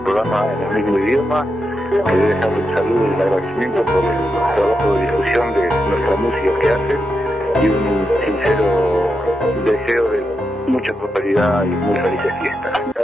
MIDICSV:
0, 0, Header, 1, 2, 480
1, 0, Start_track
1, 0, Tempo, 452830
1, 275, Time_signature, 4, 2, 24, 8
1, 4593, Tempo, 458716
1, 8433, Tempo, 465839
1, 9393, Tempo, 485437
1, 11793, Tempo, 460829
1, 13415, End_track
2, 0, Start_track
2, 0, Title_t, "Grand piano"
2, 0, Program_c, 0, 0
2, 0, Control_c, 0, 64, 127
2, 0, Note_on_c, 0, 27, 82
2, 0, Note_on_c, 0, 39, 76
2, 0, Note_on_c, 0, 59, 69
2, 0, Note_on_c, 0, 66, 79
2, 0, Note_on_c, 0, 68, 61
2, 0, Note_on_c, 0, 71, 71
2, 105, Note_off_c, 0, 66, 0
2, 105, Note_on_c, 0, 66, 78
2, 206, Note_off_c, 0, 71, 0
2, 242, Note_off_c, 0, 39, 0
2, 254, Note_on_c, 0, 28, 89
2, 260, Note_on_c, 0, 71, 99
2, 266, Note_on_c, 0, 40, 86
2, 270, Note_off_c, 0, 66, 0
2, 292, Control_c, 0, 64, 0
2, 294, Note_off_c, 0, 68, 0
2, 300, Note_off_c, 0, 27, 0
2, 303, Note_off_c, 0, 59, 0
2, 434, Note_on_c, 0, 68, 83
2, 490, Control_c, 0, 64, 127
2, 525, Note_off_c, 0, 71, 0
2, 581, Note_on_c, 0, 69, 65
2, 692, Note_off_c, 0, 68, 0
2, 749, Note_off_c, 0, 69, 0
2, 749, Note_on_c, 0, 68, 81
2, 912, Note_on_c, 0, 71, 86
2, 1010, Note_off_c, 0, 68, 0
2, 1072, Note_on_c, 0, 68, 82
2, 1172, Note_off_c, 0, 71, 0
2, 1199, Note_off_c, 0, 28, 0
2, 1206, Note_off_c, 0, 40, 0
2, 1234, Note_on_c, 0, 47, 75
2, 1237, Note_on_c, 0, 71, 78
2, 1333, Note_off_c, 0, 68, 0
2, 1391, Note_on_c, 0, 68, 76
2, 1430, Note_off_c, 0, 47, 0
2, 1495, Note_off_c, 0, 71, 0
2, 1546, Note_on_c, 0, 69, 62
2, 1653, Note_off_c, 0, 68, 0
2, 1714, Note_off_c, 0, 69, 0
2, 1716, Note_on_c, 0, 68, 79
2, 1877, Note_on_c, 0, 71, 79
2, 1975, Note_off_c, 0, 68, 0
2, 2030, Note_on_c, 0, 68, 76
2, 2135, Note_off_c, 0, 71, 0
2, 2175, Note_on_c, 0, 30, 97
2, 2178, Note_on_c, 0, 69, 100
2, 2180, Note_on_c, 0, 42, 102
2, 2195, Note_off_c, 0, 68, 0
2, 2219, Control_c, 0, 64, 0
2, 2339, Note_on_c, 0, 66, 84
2, 2408, Control_c, 0, 64, 127
2, 2445, Note_off_c, 0, 69, 0
2, 2506, Note_on_c, 0, 68, 68
2, 2604, Note_off_c, 0, 66, 0
2, 2661, Note_on_c, 0, 66, 83
2, 2672, Note_off_c, 0, 68, 0
2, 2830, Note_on_c, 0, 69, 88
2, 2925, Note_off_c, 0, 66, 0
2, 2975, Note_on_c, 0, 66, 87
2, 3088, Note_off_c, 0, 69, 0
2, 3114, Note_off_c, 0, 30, 0
2, 3116, Note_off_c, 0, 42, 0
2, 3139, Note_on_c, 0, 49, 80
2, 3141, Note_on_c, 0, 69, 89
2, 3240, Note_off_c, 0, 66, 0
2, 3302, Note_on_c, 0, 66, 85
2, 3337, Note_off_c, 0, 49, 0
2, 3402, Note_off_c, 0, 69, 0
2, 3467, Note_on_c, 0, 68, 75
2, 3562, Note_off_c, 0, 66, 0
2, 3629, Note_off_c, 0, 68, 0
2, 3634, Note_on_c, 0, 66, 90
2, 3789, Note_on_c, 0, 69, 85
2, 3889, Note_off_c, 0, 66, 0
2, 3952, Note_on_c, 0, 66, 85
2, 4046, Note_off_c, 0, 69, 0
2, 4102, Note_on_c, 0, 37, 107
2, 4102, Note_on_c, 0, 70, 121
2, 4111, Note_off_c, 0, 66, 0
2, 4132, Control_c, 0, 64, 0
2, 4269, Note_on_c, 0, 65, 91
2, 4314, Control_c, 0, 64, 127
2, 4363, Note_off_c, 0, 70, 0
2, 4430, Note_on_c, 0, 67, 78
2, 4527, Note_off_c, 0, 65, 0
2, 4592, Note_off_c, 0, 67, 0
2, 4593, Note_on_c, 0, 65, 96
2, 4745, Note_on_c, 0, 70, 93
2, 4846, Note_off_c, 0, 65, 0
2, 4909, Note_on_c, 0, 65, 96
2, 5002, Note_off_c, 0, 70, 0
2, 5036, Note_off_c, 0, 37, 0
2, 5074, Note_on_c, 0, 37, 100
2, 5075, Note_on_c, 0, 70, 99
2, 5165, Note_off_c, 0, 65, 0
2, 5241, Note_on_c, 0, 65, 92
2, 5329, Note_off_c, 0, 70, 0
2, 5400, Note_on_c, 0, 67, 78
2, 5494, Note_off_c, 0, 65, 0
2, 5558, Note_off_c, 0, 67, 0
2, 5560, Note_on_c, 0, 65, 90
2, 5713, Note_on_c, 0, 70, 92
2, 5814, Note_off_c, 0, 65, 0
2, 5869, Note_on_c, 0, 65, 90
2, 5970, Note_off_c, 0, 70, 0
2, 6008, Note_off_c, 0, 37, 0
2, 6026, Note_on_c, 0, 37, 108
2, 6027, Note_on_c, 0, 70, 121
2, 6032, Note_off_c, 0, 65, 0
2, 6055, Control_c, 0, 64, 0
2, 6194, Note_on_c, 0, 67, 94
2, 6219, Control_c, 0, 64, 127
2, 6288, Note_off_c, 0, 70, 0
2, 6364, Note_on_c, 0, 68, 81
2, 6451, Note_off_c, 0, 67, 0
2, 6515, Note_on_c, 0, 67, 95
2, 6520, Note_off_c, 0, 68, 0
2, 6683, Note_on_c, 0, 70, 98
2, 6770, Note_off_c, 0, 67, 0
2, 6830, Note_on_c, 0, 67, 99
2, 6933, Note_off_c, 0, 70, 0
2, 6960, Note_off_c, 0, 37, 0
2, 6997, Note_on_c, 0, 37, 100
2, 6997, Note_on_c, 0, 70, 99
2, 7086, Note_off_c, 0, 67, 0
2, 7165, Note_on_c, 0, 67, 93
2, 7250, Note_off_c, 0, 70, 0
2, 7330, Note_on_c, 0, 68, 75
2, 7414, Note_off_c, 0, 67, 0
2, 7480, Note_off_c, 0, 68, 0
2, 7487, Note_on_c, 0, 67, 91
2, 7656, Note_on_c, 0, 70, 90
2, 7735, Note_off_c, 0, 67, 0
2, 7805, Note_on_c, 0, 67, 84
2, 7898, Note_off_c, 0, 70, 0
2, 7923, Note_off_c, 0, 37, 0
2, 7957, Note_off_c, 0, 67, 0
2, 7959, Note_on_c, 0, 36, 116
2, 7959, Note_on_c, 0, 72, 109
2, 7972, Control_c, 0, 64, 0
2, 8115, Note_on_c, 0, 67, 96
2, 8165, Control_c, 0, 64, 127
2, 8210, Note_off_c, 0, 72, 0
2, 8279, Note_on_c, 0, 68, 75
2, 8369, Note_off_c, 0, 67, 0
2, 8425, Note_on_c, 0, 67, 86
2, 8436, Note_off_c, 0, 68, 0
2, 8590, Note_on_c, 0, 72, 89
2, 8683, Note_off_c, 0, 67, 0
2, 8747, Note_on_c, 0, 67, 87
2, 8846, Note_off_c, 0, 72, 0
2, 8886, Note_off_c, 0, 36, 0
2, 8896, Note_on_c, 0, 37, 104
2, 8897, Note_on_c, 0, 68, 108
2, 8908, Note_off_c, 0, 67, 0
2, 8931, Control_c, 0, 64, 0
2, 9068, Note_on_c, 0, 65, 87
2, 9112, Control_c, 0, 64, 127
2, 9160, Note_off_c, 0, 68, 0
2, 9230, Note_on_c, 0, 67, 62
2, 9326, Note_off_c, 0, 65, 0
2, 9390, Note_on_c, 0, 65, 79
2, 9392, Note_off_c, 0, 67, 0
2, 9555, Note_on_c, 0, 68, 74
2, 9642, Note_off_c, 0, 65, 0
2, 9712, Note_on_c, 0, 65, 72
2, 9806, Note_off_c, 0, 68, 0
2, 9833, Note_off_c, 0, 37, 0
2, 9859, Note_on_c, 0, 72, 95
2, 9865, Note_on_c, 0, 36, 89
2, 9871, Note_off_c, 0, 65, 0
2, 9888, Control_c, 0, 64, 0
2, 10030, Note_on_c, 0, 67, 76
2, 10067, Control_c, 0, 64, 127
2, 10122, Note_off_c, 0, 72, 0
2, 10193, Note_on_c, 0, 68, 61
2, 10287, Note_off_c, 0, 67, 0
2, 10352, Note_off_c, 0, 68, 0
2, 10354, Note_on_c, 0, 67, 73
2, 10502, Note_on_c, 0, 72, 77
2, 10607, Note_off_c, 0, 67, 0
2, 10661, Note_on_c, 0, 67, 74
2, 10761, Note_off_c, 0, 72, 0
2, 10799, Note_off_c, 0, 36, 0
2, 10826, Note_on_c, 0, 72, 72
2, 10827, Note_on_c, 0, 43, 68
2, 10922, Note_off_c, 0, 67, 0
2, 10995, Note_on_c, 0, 67, 71
2, 11022, Note_off_c, 0, 43, 0
2, 11087, Note_off_c, 0, 72, 0
2, 11154, Note_on_c, 0, 68, 62
2, 11252, Note_off_c, 0, 67, 0
2, 11316, Note_off_c, 0, 68, 0
2, 11323, Note_on_c, 0, 67, 67
2, 11484, Note_on_c, 0, 72, 63
2, 11577, Note_off_c, 0, 67, 0
2, 11640, Note_on_c, 0, 67, 71
2, 11734, Note_off_c, 0, 72, 0
2, 11785, Note_on_c, 0, 29, 85
2, 11794, Note_off_c, 0, 67, 0
2, 11798, Note_on_c, 0, 41, 99
2, 11813, Control_c, 0, 64, 0
2, 11922, Note_on_c, 0, 48, 74
2, 11979, Control_c, 0, 64, 127
2, 12033, Note_on_c, 0, 60, 67
2, 12112, Note_off_c, 0, 48, 0
2, 12163, Note_on_c, 0, 68, 77
2, 12229, Note_off_c, 0, 60, 0
2, 12270, Note_on_c, 0, 77, 79
2, 12354, Note_off_c, 0, 68, 0
2, 12395, Note_on_c, 0, 72, 83
2, 12466, Note_off_c, 0, 77, 0
2, 12521, Note_on_c, 0, 80, 86
2, 12588, Note_off_c, 0, 72, 0
2, 12657, Note_on_c, 0, 89, 98
2, 12710, Note_off_c, 0, 80, 0
2, 12775, Note_on_c, 0, 80, 82
2, 12838, Note_off_c, 0, 89, 0
2, 12884, Note_on_c, 0, 89, 84
2, 12956, Note_off_c, 0, 80, 0
2, 13013, Note_on_c, 0, 80, 77
2, 13071, Note_off_c, 0, 89, 0
2, 13129, Note_on_c, 0, 72, 77
2, 13195, Note_off_c, 0, 80, 0
2, 13244, Note_on_c, 0, 68, 83
2, 13313, Note_off_c, 0, 72, 0
2, 13357, Note_on_c, 0, 60, 71
2, 13415, Note_off_c, 0, 29, 0
2, 13415, Note_off_c, 0, 41, 0
2, 13415, Note_off_c, 0, 60, 0
2, 13415, Note_off_c, 0, 68, 0
2, 13415, End_track
0, 0, End_of_file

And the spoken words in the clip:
programa en el mismo idioma. Quería dejarle un saludo y un agradecimiento por el trabajo de difusión de nuestra música que hacen y un sincero deseo de mucha prosperidad y muy felices fiestas.